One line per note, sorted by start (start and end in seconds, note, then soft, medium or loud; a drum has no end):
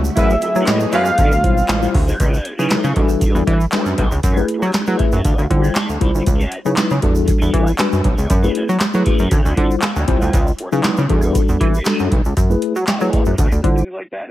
0.00 0.15 D3 medium
0.00 0.15 G3 medium
0.00 1.16 A3 medium
0.00 0.14 F#4 medium
0.05 shaker medium
0.16 0.35 F#2 loud
0.16 2.18 F#3 medium
0.16 0.28 G#3 medium
0.16 0.34 A3 medium
0.16 0.28 B3 medium
0.16 1.17 B3 medium
0.16 0.28 E4 medium
0.16 0.34 E4 medium
0.16 0.34 G#4 medium
0.16 1.17 G#4 medium
0.16 0.28 B4 medium
0.16 0.34 B4 medium
0.16 0.70 E5 loud
0.16 kick loud
0.16 closed hi-hat medium
0.16 shaker medium
0.30 shaker soft
0.42 closed hi-hat medium
0.42 shaker medium
0.55 0.64 F#3 medium
0.55 0.95 A3 medium
0.55 0.95 E4 medium
0.55 0.95 G#4 medium
0.55 0.95 B4 medium
0.55 shaker medium
0.67 0.86 A2 loud
0.67 0.93 D#5 loud
0.67 snare loud
0.67 clap medium
0.67 closed hi-hat medium
0.67 shaker medium
0.80 shaker soft
0.92 1.11 F#2 loud
0.92 1.09 G#3 loud
0.92 1.09 B3 medium
0.92 1.09 E4 medium
0.92 1.09 B4 loud
0.92 1.91 F5 loud
0.92 closed hi-hat medium
0.92 shaker medium
1.05 shaker medium
1.18 1.45 D2 loud
1.18 2.19 G3 medium
1.18 2.19 C4 medium
1.18 2.19 F4 medium
1.18 kick loud
1.18 closed hi-hat loud
1.18 shaker medium
1.32 shaker medium
1.43 1.62 B1 medium
1.43 1.56 G3 medium
1.43 1.56 E4 medium
1.43 1.56 F4 medium
1.43 1.56 C5 medium
1.43 kick medium
1.43 closed hi-hat medium
1.58 shaker medium
1.69 1.87 A1 medium
1.69 1.75 F4 loud
1.69 1.75 C5 loud
1.69 snare loud
1.69 clap loud
1.69 closed hi-hat medium
1.69 shaker medium
1.82 1.93 G3 medium
1.82 1.93 E4 medium
1.82 1.93 F4 medium
1.82 1.93 C5 medium
1.82 shaker medium
1.94 2.13 D2 medium
1.94 kick medium
1.94 open hi-hat medium
2.07 2.13 F4 medium
2.07 2.13 C5 loud
2.07 shaker medium
2.20 2.38 C#2 loud
2.20 kick medium
2.20 closed hi-hat medium
2.20 shaker medium
2.34 shaker soft
2.45 closed hi-hat medium
2.59 2.68 C#3 medium
2.59 2.87 F#3 medium
2.59 2.87 D#4 medium
2.59 2.87 E4 medium
2.59 2.87 B4 loud
2.59 shaker medium
2.70 2.76 C#3 soft
2.70 snare loud
2.70 clap medium
2.70 closed hi-hat medium
2.70 shaker medium
2.84 2.93 C#3 loud
2.84 shaker soft
2.96 3.24 E2 medium
2.96 3.58 G3 medium
2.96 3.58 D4 medium
2.96 3.58 F#4 medium
2.96 3.58 A4 loud
2.96 kick medium
2.96 closed hi-hat medium
3.09 shaker soft
3.21 kick loud
3.21 closed hi-hat medium
3.21 shaker medium
3.35 3.43 E2 medium
3.35 shaker soft
3.47 3.65 E3 loud
3.47 kick medium
3.47 closed hi-hat medium
3.61 shaker medium
3.72 4.01 G3 medium
3.72 4.01 D4 medium
3.72 4.01 F#4 medium
3.72 4.01 B4 loud
3.72 snare loud
3.72 clap loud
3.72 closed hi-hat medium
3.72 shaker medium
3.86 3.94 F#2 medium
3.86 shaker medium
3.98 4.08 B1 medium
3.98 kick medium
3.98 closed hi-hat medium
4.11 4.20 C#2 medium
4.11 shaker medium
4.23 4.42 F#2 loud
4.23 kick loud
4.23 closed hi-hat medium
4.23 shaker medium
4.37 4.59 A3 medium
4.37 4.59 E4 medium
4.37 4.60 G#4 medium
4.37 4.60 B4 loud
4.37 shaker soft
4.48 closed hi-hat medium
4.62 4.71 F#3 medium
4.62 shaker medium
4.74 4.80 F#3 soft
4.74 snare loud
4.74 clap medium
4.74 closed hi-hat medium
4.74 shaker medium
4.87 4.96 F#3 medium
4.87 5.16 A3 medium
4.87 5.16 E4 medium
4.87 5.16 G#4 medium
4.87 5.16 B4 medium
4.87 shaker soft
4.99 5.23 E5 medium
4.99 kick medium
4.99 closed hi-hat medium
5.12 5.21 F#2 medium
5.12 shaker soft
5.25 5.35 D2 loud
5.25 5.49 F5 medium
5.25 kick loud
5.25 closed hi-hat medium
5.25 shaker medium
5.38 5.47 D2 loud
5.38 shaker soft
5.50 5.69 D3 medium
5.50 5.73 G3 medium
5.50 5.73 E4 medium
5.50 5.73 F4 medium
5.50 5.73 C5 loud
5.50 5.74 G5 medium
5.50 kick medium
5.50 closed hi-hat medium
5.64 shaker soft
5.75 6.00 A5 medium
5.75 snare loud
5.75 clap medium
5.75 closed hi-hat medium
5.75 shaker medium
5.89 5.98 D2 medium
5.89 shaker soft
6.01 6.11 C2 medium
6.01 6.26 G3 medium
6.01 6.26 E4 medium
6.01 6.27 F4 medium
6.01 6.27 C5 loud
6.01 6.25 B5 medium
6.01 kick medium
6.01 closed hi-hat medium
6.15 6.23 D2 medium
6.15 shaker medium
6.26 6.45 C#2 loud
6.26 kick loud
6.26 closed hi-hat medium
6.26 shaker medium
6.40 shaker soft
6.52 closed hi-hat medium
6.65 6.74 C#3 medium
6.65 6.94 F#3 medium
6.65 6.94 D#4 medium
6.65 6.94 E4 medium
6.65 6.94 B4 loud
6.65 shaker medium
6.77 6.83 C#3 medium
6.77 snare loud
6.77 clap medium
6.77 closed hi-hat medium
6.77 shaker medium
6.90 7.00 C#3 loud
6.90 shaker soft
7.02 7.31 E2 medium
7.02 7.64 G3 medium
7.02 7.64 D4 medium
7.02 7.64 F#4 medium
7.02 7.65 A4 loud
7.02 kick medium
7.02 closed hi-hat medium
7.15 shaker medium
7.28 kick loud
7.28 closed hi-hat medium
7.28 shaker medium
7.42 7.50 E2 loud
7.42 shaker medium
7.53 7.72 E3 loud
7.53 kick medium
7.53 closed hi-hat medium
7.67 shaker medium
7.78 8.08 G3 medium
7.78 8.08 D4 medium
7.78 8.08 F#4 medium
7.78 8.08 B4 loud
7.78 snare loud
7.78 clap medium
7.78 closed hi-hat medium
7.78 shaker medium
7.92 8.01 F#2 medium
7.92 shaker soft
8.04 8.14 B1 medium
8.04 kick medium
8.04 closed hi-hat medium
8.18 8.27 C#2 medium
8.18 shaker medium
8.30 8.48 F#2 loud
8.30 kick loud
8.30 closed hi-hat medium
8.30 shaker medium
8.43 8.66 A3 medium
8.43 8.66 E4 medium
8.43 8.66 G#4 medium
8.43 8.66 B4 loud
8.43 shaker soft
8.55 closed hi-hat medium
8.69 8.78 F#3 medium
8.69 shaker medium
8.80 8.86 F#3 soft
8.80 snare loud
8.80 clap medium
8.80 closed hi-hat medium
8.80 shaker medium
8.94 9.03 F#3 loud
8.94 9.22 A3 medium
8.94 9.23 E4 medium
8.94 9.23 G#4 medium
8.94 9.23 B4 medium
8.94 shaker soft
9.06 kick loud
9.06 closed hi-hat medium
9.19 9.28 F#2 medium
9.19 shaker medium
9.31 9.41 D2 loud
9.31 kick loud
9.31 closed hi-hat loud
9.31 shaker medium
9.45 9.54 D2 loud
9.45 shaker soft
9.57 9.75 D3 loud
9.57 9.80 G3 medium
9.57 9.80 E4 medium
9.57 9.80 F4 medium
9.57 9.80 C5 loud
9.57 kick medium
9.57 closed hi-hat medium
9.71 shaker soft
9.82 9.95 F5 medium
9.82 snare loud
9.82 clap loud
9.82 closed hi-hat medium
9.82 shaker medium
9.96 10.05 D2 medium
9.96 10.31 G5 medium
9.96 shaker soft
10.07 10.18 C2 medium
10.07 10.33 G3 medium
10.07 10.33 E4 medium
10.07 10.33 F4 medium
10.07 10.33 C5 loud
10.07 kick medium
10.07 closed hi-hat medium
10.22 10.30 D2 medium
10.22 shaker medium
10.33 10.52 C#2 loud
10.33 kick loud
10.33 closed hi-hat medium
10.33 shaker medium
10.47 shaker soft
10.59 closed hi-hat medium
10.72 10.81 C#3 medium
10.72 11.00 F#3 medium
10.72 11.01 D#4 medium
10.72 11.01 E4 medium
10.72 11.01 B4 medium
10.72 shaker medium
10.84 10.90 C#3 soft
10.84 snare medium
10.84 clap medium
10.84 closed hi-hat medium
10.84 shaker medium
10.97 11.07 C#3 loud
10.97 shaker soft
11.09 11.38 E2 medium
11.09 11.71 G3 medium
11.09 11.71 D4 medium
11.09 11.71 F#4 medium
11.09 11.71 A4 loud
11.09 kick loud
11.09 closed hi-hat medium
11.22 shaker medium
11.35 kick loud
11.35 closed hi-hat medium
11.35 shaker medium
11.49 11.57 E2 medium
11.49 shaker soft
11.61 11.79 E3 loud
11.61 kick medium
11.61 closed hi-hat medium
11.74 shaker medium
11.85 12.15 G3 medium
11.85 12.15 D4 medium
11.85 12.15 F#4 medium
11.85 12.15 A4 medium
11.85 snare loud
11.85 clap medium
11.85 closed hi-hat medium
11.85 shaker medium
11.99 12.08 F#2 medium
11.99 shaker soft
12.12 12.21 B1 medium
12.12 kick medium
12.12 closed hi-hat medium
12.25 12.34 C#2 medium
12.25 shaker medium
12.37 12.55 F#2 loud
12.37 kick loud
12.37 closed hi-hat medium
12.37 shaker medium
12.50 12.73 A3 medium
12.50 12.73 E4 medium
12.50 12.73 G#4 medium
12.50 12.73 B4 loud
12.50 shaker soft
12.62 closed hi-hat medium
12.76 12.84 F#3 medium
12.76 shaker medium
12.87 12.93 F#3 soft
12.87 snare loud
12.87 clap medium
12.87 closed hi-hat medium
12.87 shaker medium
13.01 13.10 F#3 medium
13.01 13.29 A3 medium
13.01 13.29 E4 medium
13.01 13.29 G#4 medium
13.01 13.30 B4 medium
13.01 shaker soft
13.13 kick medium
13.13 closed hi-hat medium
13.26 13.35 F#2 medium
13.26 shaker medium
13.38 13.48 D2 medium
13.38 kick loud
13.38 closed hi-hat loud
13.38 shaker medium
13.52 13.61 D2 loud
13.52 shaker soft
13.63 13.82 D3 medium
13.63 13.85 G3 medium
13.63 13.85 E4 medium
13.63 13.85 F4 medium
13.63 13.85 C5 loud
13.63 kick medium
13.63 closed hi-hat medium
13.78 shaker medium